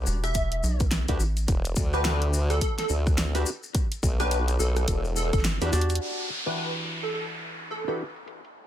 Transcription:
Already playing: D4 F#4 G4 B4
0.07 E1, maracas
0.24 E5, cross-stick, closed hi-hat, maracas
0.34 kick, closed hi-hat, maracas
0.52 closed hi-hat
0.63 B1, maracas
0.80 kick, closed hi-hat, maracas
0.91 snare, closed hi-hat, maracas
1.08 D2 D4 F#4 G4 B4, kick, closed hi-hat, maracas
1.20 A1, maracas
1.37 closed hi-hat, maracas
1.48 E1, kick, closed hi-hat, maracas
1.65 closed hi-hat, maracas
1.76 D2, kick, maracas
1.93 D4 F#4 G4 B4, cross-stick, maracas
2.05 B4, snare, closed hi-hat, maracas
2.22 closed hi-hat
2.33 maracas
2.50 A4, cross-stick, closed hi-hat, maracas
2.61 A4, kick, closed hi-hat, maracas
2.78 A4, snare, closed hi-hat
2.89 D2, maracas
3.07 kick, cross-stick, maracas
3.18 snare, closed hi-hat, maracas
3.35 D4 F#4 G4 B4, closed hi-hat, maracas
3.46 maracas
3.63 maracas
3.75 kick, closed hi-hat, maracas
3.92 closed hi-hat, maracas
4.03 B1, kick, maracas
4.20 D4 F#4 G4 B4, cross-stick, closed hi-hat, maracas
4.31 B4, closed hi-hat, maracas
4.48 closed hi-hat, maracas
4.59 B1 A4, maracas
4.76 cross-stick, closed hi-hat, maracas
4.88 E1, kick, closed hi-hat, maracas
5.04 maracas
5.16 A4, maracas
5.33 G1 A4, kick, closed hi-hat, maracas
5.39 snare
5.45 snare, closed hi-hat, maracas
5.61 E2 D4 F#4 G4 B4, closed hi-hat, maracas
5.73 E2 D4 F#4 G4 D5, closed hi-hat, maracas
5.81 closed hi-hat
5.90 closed hi-hat, maracas
5.95 closed hi-hat
6.01 downlifter
6.46 E3 D4 F#4 G4 B4
6.58 B4
7.03 A4
7.14 A4, closed hi-hat
7.71 A4, closed hi-hat
7.88 E3 D4 F#4 G4 A4 B4, closed hi-hat
8.16 closed hi-hat
8.28 closed hi-hat
8.45 closed hi-hat

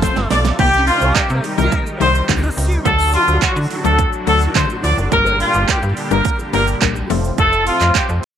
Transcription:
Already playing: C3 F3 A3 F4 A4
0.02 F3 A3 C4 F4 A4 C5, kick, snare, closed hi-hat, shaker
0.16 G1, snare, shaker
0.31 B1 D5, snare, open hi-hat, shaker
0.45 snare, shaker
0.59 C2 D#3 G3 C4 D#4 G4, kick, crash
0.73 shaker
0.87 F4, open hi-hat, shaker
1.01 C2, shaker
1.15 C3 G4, kick, clap, closed hi-hat, shaker
1.30 C3, shaker
1.44 open hi-hat, shaker
1.58 C2 D#3 G3 C4 D#4 G4 A#4, shaker
1.72 kick, closed hi-hat, shaker
1.87 shaker
2.00 C2 D#3 G3 C4 D#4 G4 C5, open hi-hat, shaker
2.15 shaker
2.28 D2 D#3 G3 C4 D#4 G4, kick, clap, closed hi-hat, shaker
2.43 shaker
2.57 C#2, open hi-hat, shaker
2.72 shaker
2.85 D2 A2 D3 F#3 A3 D4 F#4 A4, kick, closed hi-hat, shaker
3.00 shaker
3.14 F4, open hi-hat, shaker
3.28 D2, shaker
3.42 D3 F#4, kick, clap, closed hi-hat, shaker
3.56 D3, shaker
3.70 open hi-hat, shaker
3.84 D2 F#3 A3 D4 F#4 A4, shaker
3.99 kick, closed hi-hat, shaker
4.13 shaker
4.27 D2 F#3 A3 D4 F#4 A4, open hi-hat, shaker
4.41 shaker
4.55 D3 F#3 A3 D4 F#4 C5, kick, clap, closed hi-hat, shaker
4.70 shaker
4.84 D2 D5, open hi-hat, shaker
4.98 F#1, shaker
5.12 G1 A#2 D3 G3 A#3 D4 G4 A#4, kick, closed hi-hat, shaker
5.26 shaker
5.40 F4, open hi-hat, shaker
5.54 G1, shaker
5.68 G4, kick, clap, closed hi-hat, shaker
5.83 G2, shaker
5.97 open hi-hat, shaker
6.11 G1 G3 A#3 D4 G4 A#4, shaker
6.25 kick, closed hi-hat, shaker
6.39 shaker
6.53 G1 G3 A#3 D4 G4 A#4, open hi-hat, shaker
6.67 shaker
6.82 A#1 G3 A#3 D4 G4 A#4, kick, clap, closed hi-hat, shaker
6.96 shaker
7.10 F1 A2 C3 F3 A3 C4 F4 A4, open hi-hat, shaker
7.24 shaker
7.38 F1 A4, kick, closed hi-hat, shaker
7.53 shaker
7.67 F4, open hi-hat, shaker
7.81 F2, clap, shaker
7.95 G4, kick, clap, closed hi-hat, shaker
8.09 F2, shaker

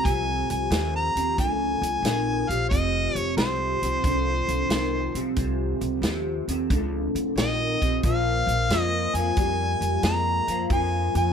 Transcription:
0.05 C2 F2 C3 G#5, kick, closed hi-hat
0.50 C2 G#5, closed hi-hat
0.70 D#2 F2 C3, snare, closed hi-hat
0.96 A#5
1.16 D#2 F2 C3, closed hi-hat
1.38 C#2 F2 D3 G#5, kick, closed hi-hat
1.82 C#2, closed hi-hat
2.02 A#1 F2 D#3, snare, closed hi-hat
2.49 A#1 F2 C3 F5, closed hi-hat
2.69 F1 F2 C3 D#5, kick, closed hi-hat
3.15 F1 C#5, closed hi-hat
3.37 C2 F2 C3 C5, snare, closed hi-hat
3.82 C2 F2 C3, closed hi-hat
4.04 C2 F2 D3, kick, closed hi-hat
4.48 C2, closed hi-hat
4.69 C2 F2 D#3, snare, closed hi-hat
5.15 C2 F2 C3, closed hi-hat
5.36 C2 F2 C3, kick, closed hi-hat
5.81 C2, closed hi-hat
6.02 D#2 F2 C3, snare, closed hi-hat
6.48 D#2 F2 C3, closed hi-hat
6.70 C#2 F2 D3, kick, closed hi-hat
7.15 C#2, closed hi-hat
7.36 A#1 F2 D#3 D#5, snare, closed hi-hat
7.82 A#1 F2 C3, kick, closed hi-hat
8.03 A#1 A#2 F3 F5, kick, closed hi-hat
8.47 A#1, closed hi-hat
8.69 F2 A#2 F3, snare, closed hi-hat
8.80 D#5
9.14 F2 A#2 F3 G#5, closed hi-hat
9.37 F2 A#2 G3, kick, closed hi-hat
9.81 F2, closed hi-hat
10.03 F2 A#2 G#3 A#5, snare, closed hi-hat
10.48 F2 A#2 F3, closed hi-hat
10.70 F2 A#2 F3 G#5, kick, closed hi-hat
11.15 F2 G#5, closed hi-hat

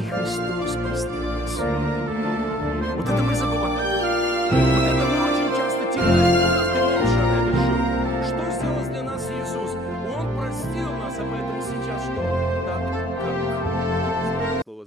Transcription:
0.00 F3 F4
0.10 A#1 A#2 D3 F3 D4 F4 D5 F5 F6
0.25 F3 F4
0.38 D3 D4
0.50 F3 F4
0.60 A#1 A#2 D3 D4 D5 D6
0.74 F3 F4
0.84 D3 C4 D4 C5 C6
0.98 F3 F4
1.08 A#1 A#2 D3 D4 D5 D6
1.22 F3 F4
1.34 D3 D4
1.46 F3 F4
1.58 D2 D3 F3 A#3 D4 A#4 D5 F5 A#5
1.71 F3 F4
1.83 A#3 D4
1.97 F3 F4
2.08 D2 D3 A3 A#3 D4 A4 A5
2.22 F3 F4
2.33 A#3 D4
2.46 F3 F4
2.57 D2 D3 A#3 D4
2.69 F3 F4
2.81 A#3 C4 D4 C5 C6
2.94 F3 F4
3.05 A#1 A#2 G3 A#3 D4 D5 G5 D6
3.78 G4 G5 G6
4.01 F4 F5 F6
4.51 C2 C3 A#3 C4 E4 C5 E5 G5 E6
5.00 D4 D5 D6
5.48 A#3 C4 C5 G5 C6
5.98 F1 F2 A3 C4 F4 C5 F5 F6
6.73 C4 C5 C6
6.99 A#1 A#2 G3 A#3 D4 A#4 D5 G5 A#5
7.52 C2 C3 F3 A#3 C4 F4 A#4 C5 F5 A#5
8.06 A3 C4 A4 C5 F5 A5
8.59 C2 C3 G3 C4 E4 C5 E5
9.10 F1 F2 F3 A3 C4 A4 C5 F5
9.25 F3 F4 C5
9.38 A3 A4 F5
9.50 F3 F4 C5
9.62 F1 F2 A3 A4 F5
9.75 F3 F4 C5
9.88 A3 F4 A4 F5
10.01 F3 F4 C5
10.13 A#1 A#2 G3 A#3 D4 A#4 D5 G5 A#5
10.26 G3 G4 G5
10.38 A#3 A#4 A#5
10.51 G3 G4 G5
10.63 C2 C3 A#3 C4 E4 A#4 C5 E5
10.76 C4 C5 G5
10.89 A#3 A#4 E5
11.01 C4 C5 G5
11.14 C2 C3 A#3 A#4 E5
11.27 C4 C5 G5
11.39 A#3 F4 A#4 E5
11.51 C4 C5 G5
11.64 C2 C3 A#3 G4 A#4 E5
11.77 C4 C5 G5
11.91 A#3 A#4 E5
12.04 C4 C5 G5
12.16 F1 F2 A3 A4 C5 F5 A5
12.29 C4 C5 F5
12.43 A3 A4 A5
12.55 C4 C5 F5
12.67 F1 F2 A3 A4 A5
12.80 C4 C5 F5
12.92 A3 A4 A5
13.05 C4 C5 F5
13.15 F1 F2 A#3 G4 A#4 E5 G5
13.29 C4 C5 E5
13.41 A#3 A#4 G5
13.53 C4 C5 E5
13.64 F1 F2 A3 C4 A4 C5 F5 A5
13.78 C4 C5 F5
13.89 A3 A4 A5
14.02 C4 C5 F5
14.13 F1 F2 A3 A4 A5
14.26 C4 C5 F5
14.38 A3 A4 A#4 A5
14.50 C4 C5 F5

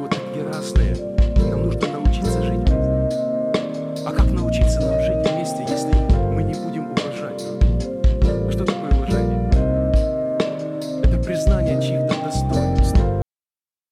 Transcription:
Already playing: C3 G3 A#3 F4 A4 A#4 C5 D5 F5 G5
0.11 C5, cross-stick, closed hi-hat
0.53 closed hi-hat, tambourine
0.76 A#1, kick
0.94 closed hi-hat
0.99 D5
1.18 kick, cross-stick
1.36 A1 G3 F4 A4, kick, closed hi-hat, tambourine
1.40 A#4 C5
1.80 F5, cross-stick, closed hi-hat
2.05 kick
2.22 A#1 G3 F4 A4, closed hi-hat, tambourine
2.26 A#4 C5
2.65 C2 C3 D#3 A#3 C4 D#4, kick, closed hi-hat
2.70 C5 D#5
3.10 closed hi-hat, tambourine
3.54 D5, cross-stick, closed hi-hat
3.74 closed hi-hat
3.96 closed hi-hat, tambourine
4.13 C5
4.19 A#1, kick
4.37 closed hi-hat
4.42 D#5
4.61 kick
4.79 C3 A#3 D#4, closed hi-hat, tambourine
4.85 C#5
4.91 D#5
5.24 G5, cross-stick, closed hi-hat
5.65 C3 A#3 D#4, closed hi-hat, tambourine
5.71 D5
5.93 kick
6.08 G1 C3 G3 F4 A4, kick, closed hi-hat
6.12 A#4 C5 F5
6.53 closed hi-hat, tambourine
6.97 D5, cross-stick, closed hi-hat
7.16 closed hi-hat
7.38 closed hi-hat, tambourine
7.61 A#1, kick
7.80 closed hi-hat
7.84 C5
8.04 kick
8.22 A1 G3 F4 A4, kick, closed hi-hat, tambourine
8.26 A#4 D5
8.66 F5, cross-stick, closed hi-hat
8.91 kick
9.07 A#1 G3 F4 A4, closed hi-hat, tambourine
9.12 A#4 D5
9.51 C2 C3 D#3 A#3 C4 D#4, kick, closed hi-hat
9.55 C5 D#5
9.94 kick, closed hi-hat, tambourine
10.40 D5, cross-stick, closed hi-hat
10.59 closed hi-hat
10.81 closed hi-hat, tambourine
10.98 C5
11.04 A#1, kick
11.23 closed hi-hat
11.27 D#5
11.47 C2, kick, cross-stick
11.65 C3 A#3, closed hi-hat, tambourine
11.69 D4 D#5
11.75 D#4
12.09 G5, cross-stick, closed hi-hat
12.35 C2
12.50 F1 C3 A#3 D#4, closed hi-hat, tambourine
12.56 D5
12.75 kick, closed hi-hat
12.93 G1 G3 F4 A4, kick, closed hi-hat
12.98 A#4 C5 F5

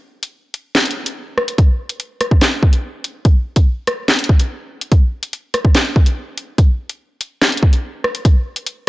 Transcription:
0.23 closed hi-hat
0.54 closed hi-hat
0.75 snare, clap, closed hi-hat
0.80 closed hi-hat
0.85 closed hi-hat
0.91 closed hi-hat
1.06 closed hi-hat
1.38 cross-stick
1.48 closed hi-hat
1.58 kick, closed hi-hat
1.89 closed hi-hat
2.00 closed hi-hat
2.21 cross-stick, closed hi-hat
2.31 kick
2.41 snare, clap, closed hi-hat
2.63 kick
2.73 closed hi-hat
3.04 closed hi-hat
3.25 kick, closed hi-hat
3.56 kick, closed hi-hat
3.87 cross-stick, closed hi-hat
4.08 snare, clap, closed hi-hat
4.14 closed hi-hat
4.19 closed hi-hat
4.24 closed hi-hat
4.29 kick
4.39 closed hi-hat
4.81 closed hi-hat
4.92 kick, closed hi-hat
5.23 closed hi-hat
5.33 closed hi-hat
5.54 cross-stick, closed hi-hat
5.65 kick
5.75 snare, clap, closed hi-hat
5.96 kick
6.06 closed hi-hat
6.38 closed hi-hat
6.58 kick, closed hi-hat
6.90 closed hi-hat
7.21 closed hi-hat
7.42 snare, clap, closed hi-hat
7.47 closed hi-hat
7.52 closed hi-hat
7.57 closed hi-hat
7.63 kick
7.73 closed hi-hat
8.04 cross-stick
8.15 closed hi-hat
8.25 kick, closed hi-hat
8.56 closed hi-hat
8.66 closed hi-hat

